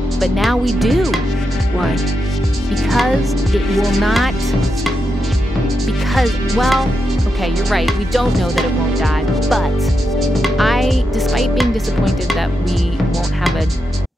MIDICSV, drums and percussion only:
0, 0, Header, 1, 2, 480
1, 0, Start_track
1, 0, Key_signature, 1, "minor"
1, 0, Tempo, 465116
1, 1656, Time_signature, 4, 2, 24, 8
1, 14510, End_track
2, 0, Start_track
2, 0, Title_t, "Drums"
2, 115, Note_on_c, 9, 82, 57
2, 211, Note_off_c, 9, 82, 0
2, 211, Note_on_c, 9, 82, 57
2, 314, Note_off_c, 9, 82, 0
2, 453, Note_on_c, 9, 37, 98
2, 454, Note_on_c, 9, 36, 100
2, 556, Note_off_c, 9, 37, 0
2, 557, Note_off_c, 9, 36, 0
2, 691, Note_on_c, 9, 82, 54
2, 794, Note_off_c, 9, 82, 0
2, 837, Note_on_c, 9, 61, 59
2, 931, Note_off_c, 9, 61, 0
2, 931, Note_on_c, 9, 61, 59
2, 931, Note_on_c, 9, 82, 55
2, 934, Note_on_c, 9, 36, 57
2, 1034, Note_off_c, 9, 61, 0
2, 1034, Note_off_c, 9, 82, 0
2, 1037, Note_off_c, 9, 36, 0
2, 1076, Note_on_c, 9, 82, 55
2, 1173, Note_on_c, 9, 37, 97
2, 1179, Note_off_c, 9, 82, 0
2, 1277, Note_off_c, 9, 37, 0
2, 1556, Note_on_c, 9, 82, 32
2, 1650, Note_off_c, 9, 82, 0
2, 1650, Note_on_c, 9, 82, 56
2, 1653, Note_on_c, 9, 36, 116
2, 1753, Note_off_c, 9, 82, 0
2, 1757, Note_off_c, 9, 36, 0
2, 1891, Note_on_c, 9, 61, 58
2, 1994, Note_off_c, 9, 61, 0
2, 2036, Note_on_c, 9, 82, 56
2, 2133, Note_off_c, 9, 82, 0
2, 2133, Note_on_c, 9, 82, 58
2, 2236, Note_off_c, 9, 82, 0
2, 2517, Note_on_c, 9, 82, 30
2, 2518, Note_on_c, 9, 36, 102
2, 2611, Note_off_c, 9, 82, 0
2, 2611, Note_on_c, 9, 82, 55
2, 2621, Note_off_c, 9, 36, 0
2, 2714, Note_off_c, 9, 82, 0
2, 2850, Note_on_c, 9, 82, 55
2, 2953, Note_off_c, 9, 82, 0
2, 2996, Note_on_c, 9, 61, 35
2, 2996, Note_on_c, 9, 82, 56
2, 3089, Note_on_c, 9, 37, 100
2, 3099, Note_off_c, 9, 61, 0
2, 3099, Note_off_c, 9, 82, 0
2, 3193, Note_off_c, 9, 37, 0
2, 3235, Note_on_c, 9, 61, 59
2, 3338, Note_off_c, 9, 61, 0
2, 3477, Note_on_c, 9, 82, 32
2, 3574, Note_off_c, 9, 82, 0
2, 3574, Note_on_c, 9, 36, 118
2, 3574, Note_on_c, 9, 82, 56
2, 3677, Note_off_c, 9, 36, 0
2, 3677, Note_off_c, 9, 82, 0
2, 3961, Note_on_c, 9, 82, 55
2, 4055, Note_off_c, 9, 82, 0
2, 4055, Note_on_c, 9, 82, 57
2, 4158, Note_off_c, 9, 82, 0
2, 4294, Note_on_c, 9, 36, 108
2, 4295, Note_on_c, 9, 37, 106
2, 4397, Note_off_c, 9, 36, 0
2, 4398, Note_off_c, 9, 37, 0
2, 4535, Note_on_c, 9, 82, 54
2, 4638, Note_off_c, 9, 82, 0
2, 4681, Note_on_c, 9, 61, 54
2, 4774, Note_on_c, 9, 36, 61
2, 4776, Note_off_c, 9, 61, 0
2, 4776, Note_on_c, 9, 61, 55
2, 4776, Note_on_c, 9, 82, 54
2, 4877, Note_off_c, 9, 36, 0
2, 4879, Note_off_c, 9, 61, 0
2, 4879, Note_off_c, 9, 82, 0
2, 4920, Note_on_c, 9, 82, 54
2, 5017, Note_on_c, 9, 37, 105
2, 5024, Note_off_c, 9, 82, 0
2, 5120, Note_off_c, 9, 37, 0
2, 5401, Note_on_c, 9, 82, 31
2, 5494, Note_off_c, 9, 82, 0
2, 5494, Note_on_c, 9, 36, 120
2, 5494, Note_on_c, 9, 82, 52
2, 5597, Note_off_c, 9, 36, 0
2, 5597, Note_off_c, 9, 82, 0
2, 5734, Note_on_c, 9, 61, 55
2, 5838, Note_off_c, 9, 61, 0
2, 5879, Note_on_c, 9, 82, 53
2, 5976, Note_off_c, 9, 82, 0
2, 5976, Note_on_c, 9, 82, 53
2, 6079, Note_off_c, 9, 82, 0
2, 6357, Note_on_c, 9, 82, 29
2, 6358, Note_on_c, 9, 36, 103
2, 6453, Note_off_c, 9, 82, 0
2, 6453, Note_on_c, 9, 82, 52
2, 6461, Note_off_c, 9, 36, 0
2, 6556, Note_off_c, 9, 82, 0
2, 6694, Note_on_c, 9, 82, 52
2, 6797, Note_off_c, 9, 82, 0
2, 6842, Note_on_c, 9, 61, 34
2, 6842, Note_on_c, 9, 82, 51
2, 6935, Note_on_c, 9, 37, 106
2, 6945, Note_off_c, 9, 61, 0
2, 6945, Note_off_c, 9, 82, 0
2, 7038, Note_off_c, 9, 37, 0
2, 7080, Note_on_c, 9, 61, 56
2, 7184, Note_off_c, 9, 61, 0
2, 7321, Note_on_c, 9, 82, 30
2, 7416, Note_off_c, 9, 82, 0
2, 7416, Note_on_c, 9, 36, 110
2, 7416, Note_on_c, 9, 82, 51
2, 7519, Note_off_c, 9, 36, 0
2, 7519, Note_off_c, 9, 82, 0
2, 7800, Note_on_c, 9, 82, 52
2, 7895, Note_off_c, 9, 82, 0
2, 7895, Note_on_c, 9, 82, 53
2, 7998, Note_off_c, 9, 82, 0
2, 8135, Note_on_c, 9, 37, 97
2, 8137, Note_on_c, 9, 36, 101
2, 8238, Note_off_c, 9, 37, 0
2, 8240, Note_off_c, 9, 36, 0
2, 8376, Note_on_c, 9, 82, 52
2, 8479, Note_off_c, 9, 82, 0
2, 8520, Note_on_c, 9, 61, 54
2, 8614, Note_off_c, 9, 61, 0
2, 8614, Note_on_c, 9, 61, 57
2, 8614, Note_on_c, 9, 82, 49
2, 8617, Note_on_c, 9, 36, 57
2, 8718, Note_off_c, 9, 61, 0
2, 8718, Note_off_c, 9, 82, 0
2, 8720, Note_off_c, 9, 36, 0
2, 8758, Note_on_c, 9, 82, 52
2, 8854, Note_on_c, 9, 37, 101
2, 8861, Note_off_c, 9, 82, 0
2, 8957, Note_off_c, 9, 37, 0
2, 9240, Note_on_c, 9, 82, 30
2, 9337, Note_off_c, 9, 82, 0
2, 9337, Note_on_c, 9, 36, 109
2, 9337, Note_on_c, 9, 82, 53
2, 9440, Note_off_c, 9, 36, 0
2, 9440, Note_off_c, 9, 82, 0
2, 9577, Note_on_c, 9, 61, 57
2, 9680, Note_off_c, 9, 61, 0
2, 9721, Note_on_c, 9, 82, 53
2, 9814, Note_off_c, 9, 82, 0
2, 9814, Note_on_c, 9, 82, 53
2, 9917, Note_off_c, 9, 82, 0
2, 10200, Note_on_c, 9, 82, 29
2, 10201, Note_on_c, 9, 36, 97
2, 10295, Note_off_c, 9, 82, 0
2, 10295, Note_on_c, 9, 82, 52
2, 10304, Note_off_c, 9, 36, 0
2, 10399, Note_off_c, 9, 82, 0
2, 10539, Note_on_c, 9, 82, 50
2, 10642, Note_off_c, 9, 82, 0
2, 10684, Note_on_c, 9, 61, 36
2, 10684, Note_on_c, 9, 82, 50
2, 10778, Note_on_c, 9, 37, 95
2, 10787, Note_off_c, 9, 61, 0
2, 10787, Note_off_c, 9, 82, 0
2, 10882, Note_off_c, 9, 37, 0
2, 10922, Note_on_c, 9, 61, 57
2, 11025, Note_off_c, 9, 61, 0
2, 11161, Note_on_c, 9, 82, 30
2, 11255, Note_off_c, 9, 82, 0
2, 11255, Note_on_c, 9, 82, 51
2, 11257, Note_on_c, 9, 36, 109
2, 11358, Note_off_c, 9, 82, 0
2, 11361, Note_off_c, 9, 36, 0
2, 11639, Note_on_c, 9, 82, 55
2, 11735, Note_off_c, 9, 82, 0
2, 11735, Note_on_c, 9, 82, 55
2, 11839, Note_off_c, 9, 82, 0
2, 11974, Note_on_c, 9, 37, 97
2, 11977, Note_on_c, 9, 36, 97
2, 12077, Note_off_c, 9, 37, 0
2, 12081, Note_off_c, 9, 36, 0
2, 12216, Note_on_c, 9, 82, 53
2, 12319, Note_off_c, 9, 82, 0
2, 12361, Note_on_c, 9, 61, 62
2, 12455, Note_off_c, 9, 61, 0
2, 12455, Note_on_c, 9, 61, 61
2, 12455, Note_on_c, 9, 82, 52
2, 12457, Note_on_c, 9, 36, 55
2, 12558, Note_off_c, 9, 61, 0
2, 12558, Note_off_c, 9, 82, 0
2, 12560, Note_off_c, 9, 36, 0
2, 12598, Note_on_c, 9, 82, 52
2, 12693, Note_on_c, 9, 37, 97
2, 12701, Note_off_c, 9, 82, 0
2, 12796, Note_off_c, 9, 37, 0
2, 13076, Note_on_c, 9, 82, 31
2, 13172, Note_off_c, 9, 82, 0
2, 13172, Note_on_c, 9, 82, 55
2, 13176, Note_on_c, 9, 36, 108
2, 13275, Note_off_c, 9, 82, 0
2, 13279, Note_off_c, 9, 36, 0
2, 13414, Note_on_c, 9, 61, 63
2, 13517, Note_off_c, 9, 61, 0
2, 13558, Note_on_c, 9, 82, 56
2, 13654, Note_off_c, 9, 82, 0
2, 13654, Note_on_c, 9, 82, 57
2, 13757, Note_off_c, 9, 82, 0
2, 13893, Note_on_c, 9, 37, 98
2, 13893, Note_on_c, 9, 61, 60
2, 13997, Note_off_c, 9, 37, 0
2, 13997, Note_off_c, 9, 61, 0
2, 14038, Note_on_c, 9, 82, 31
2, 14039, Note_on_c, 9, 36, 100
2, 14136, Note_off_c, 9, 82, 0
2, 14136, Note_on_c, 9, 82, 58
2, 14143, Note_off_c, 9, 36, 0
2, 14239, Note_off_c, 9, 82, 0
2, 14376, Note_on_c, 9, 82, 55
2, 14479, Note_off_c, 9, 82, 0
2, 14510, End_track
0, 0, End_of_file